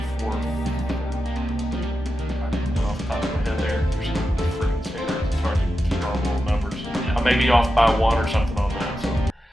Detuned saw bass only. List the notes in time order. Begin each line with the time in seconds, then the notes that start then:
Already playing: C2
2.76 D2
3.46 D2
3.92 A1
4.39 F2
4.62 D2
5.32 D2
5.55 F2
6.01 C2
6.49 C2
7.18 C2
7.65 G1
8.11 D#2
8.34 C2
9.04 C2